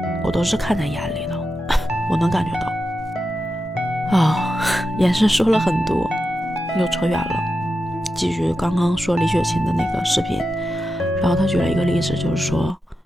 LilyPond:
<<
  \new Staff \with { instrumentName = "Handbells" } { \time 3/4 \key a \major \tempo 4 = 99 e''2 r4 | a''4 fis''4 e''4 | fis''4 a''4. r8 | a''4 fis''8. gis''16 e''8. gis''16 |
a''2~ a''8 r8 | a''4 fis''4 e''4 | cis''4 e''4. r8 | }
  \new Staff \with { instrumentName = "Harp" } { \time 3/4 \key a \major r4. d''8 e''16 fis''16 gis''8 | r2. | r2. | r2. |
r2. | r2. | r2. | }
  \new Staff \with { instrumentName = "Harp" } { \clef bass \time 3/4 \key a \major e,8 b,8 gis4 e4 | a,8 e8 cis'4 a4 | b,8 fis8 d'4 a4 | e8 cis'8 e8 b8 gis'4 |
a,8 e8 e'4 cis'4 | a,8 e8 a8 cis'8 e'8 cis'8 | fis,8 cis8 e8 a8 cis'8 a8 | }
>>